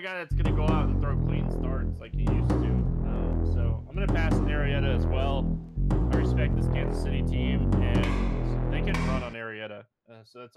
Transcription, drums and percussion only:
0.45 low bongo
0.68 low bongo
2.27 low bongo
2.50 low bongo
4.09 low bongo
4.31 low bongo
5.91 low bongo
6.13 low bongo
7.72 low bongo
7.95 low bongo
8.03 finger snap
8.94 finger snap

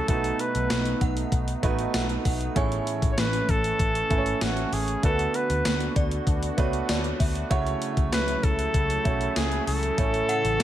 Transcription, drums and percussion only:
0.08 kick, closed hi-hat
0.24 closed hi-hat
0.39 closed hi-hat
0.55 closed hi-hat
0.70 snare, closed hi-hat, tambourine
0.86 closed hi-hat
1.01 kick, closed hi-hat
1.17 closed hi-hat
1.32 kick, closed hi-hat
1.48 closed hi-hat
1.63 kick, closed hi-hat
1.79 closed hi-hat
1.94 snare, closed hi-hat, tambourine
2.09 closed hi-hat
2.25 kick, open hi-hat
2.41 closed hi-hat
2.56 kick, closed hi-hat
2.72 closed hi-hat
2.87 closed hi-hat
3.02 kick, closed hi-hat
3.18 snare, closed hi-hat, tambourine
3.33 closed hi-hat
3.49 kick, closed hi-hat
3.64 closed hi-hat
3.79 kick, closed hi-hat
3.95 closed hi-hat
4.11 kick, closed hi-hat
4.26 closed hi-hat
4.41 snare, closed hi-hat, tambourine
4.57 closed hi-hat
4.73 open hi-hat
4.88 closed hi-hat
5.03 kick, closed hi-hat
5.19 closed hi-hat
5.34 closed hi-hat
5.50 closed hi-hat
5.65 snare, closed hi-hat, tambourine
5.80 closed hi-hat
5.96 kick, closed hi-hat
6.11 closed hi-hat
6.27 kick, closed hi-hat
6.43 closed hi-hat
6.58 kick, closed hi-hat
6.73 closed hi-hat
6.89 snare, closed hi-hat, tambourine
7.04 closed hi-hat
7.20 kick, open hi-hat
7.35 closed hi-hat
7.51 kick, closed hi-hat
7.67 closed hi-hat
7.82 closed hi-hat
7.97 kick, closed hi-hat
8.12 snare, closed hi-hat, tambourine
8.28 closed hi-hat
8.43 kick, closed hi-hat
8.59 closed hi-hat
8.74 kick, closed hi-hat
8.90 closed hi-hat
9.05 kick, closed hi-hat
9.21 closed hi-hat
9.36 snare, closed hi-hat, tambourine
9.52 closed hi-hat
9.67 open hi-hat
9.83 closed hi-hat
9.98 kick, closed hi-hat
10.14 closed hi-hat
10.29 closed hi-hat
10.45 closed hi-hat
10.60 snare

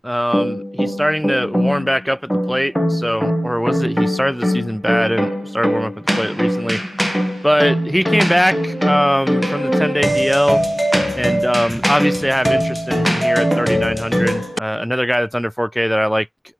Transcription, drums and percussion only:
6.09 snare, clap
6.69 snare
7.00 cross-stick, snare, clap
8.21 snare, clap
9.42 cross-stick, snare
10.03 kick, closed hi-hat, crash, shaker
10.18 closed hi-hat, shaker
10.33 closed hi-hat, shaker
10.48 kick, shaker
10.63 closed hi-hat, shaker
10.78 closed hi-hat, shaker
10.93 snare, clap, closed hi-hat, shaker
11.09 shaker
11.24 kick, closed hi-hat, shaker
11.40 shaker
11.54 snare, closed hi-hat, shaker
11.70 shaker
11.84 cross-stick, snare, clap, closed hi-hat, shaker
12.00 shaker
12.15 closed hi-hat, shaker
12.31 shaker
12.45 kick, closed hi-hat, shaker
12.60 closed hi-hat, shaker
12.76 closed hi-hat, shaker
12.91 shaker
13.06 snare, clap, closed hi-hat, shaker
13.21 closed hi-hat, shaker
13.36 closed hi-hat, shaker
13.51 high timbale, shaker
13.67 kick, closed hi-hat, shaker
13.82 shaker
13.97 closed hi-hat, shaker
14.12 kick, shaker
14.27 cross-stick, closed hi-hat, shaker
14.42 shaker

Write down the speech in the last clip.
Um, he's starting to warm back up at the plate. So, or was it he started the season bad and started warm up at the plate recently? But he came back um, from the 10 day DL. And um, obviously, I have interest in him here at 3,900. Uh, another guy that's under 4K that I like.